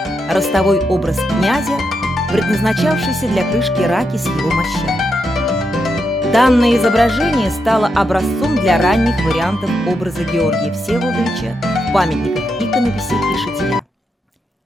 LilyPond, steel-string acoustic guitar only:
\new Staff \with { instrumentName = "Steel-string acoustic guitar" } { \time 4/4 \key c \major \tempo 4 = 244 << { r4 <d a d' fis'>4 r2 | r4 <e a c' e'>8 <c' e'>8 r2 | r4 <f a c' f'>8 <c' f'>8 r4 <f a c' f'>4 | r4 <f a c' f'>4 r4 <f a c' f'>8 <c' f'>8 |
r4 <e g c' e'>4 r4 <e g c' e'>4 | r4 <e g c' e'>8 <c' e'>8 r4 <e g c' e'>4 | r4 <d g b g'>8 g'8 r4 <d g b g'>8 <b g'>8 | r4 <d g b g'>4 r4 <d g b g'>4 |
r4 <d a d' fis'>4 r4 <d a d' fis'>8 <d' fis'>8 | r4 <e a c' e'>8 <c' e'>8 r4 <e a c' e'>4 | r4 <e g c' e'>4 r2 | r4 <f a c' f'>8 <c' f'>8 r4 <f a c' f'>4 |
r4 <d a d' fis'>8 <d' fis'>8 r2 | r4 <d g b g'>4 r4 <d g b g'>4 | } \\ { d2 e4 b,4 | c2 a,4 g,4 | f,2 c2 | f,2 c2 |
c2 g,2 | c2 g,2 | g,2 d2 | g,2 d2 |
d2 a,2 | c2 g,2 | c2 a,4 g,4 | f,2 c2 |
d2 b,4 a,4 | g,2 d2 | } >> }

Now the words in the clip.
«Ростовой образ князя», предназначавшийся для крышки раки с его мощами. Данное изображение стало образцом для ранних вариантов образа Георгия Всеволодовича в памятниках иконописи и шитья.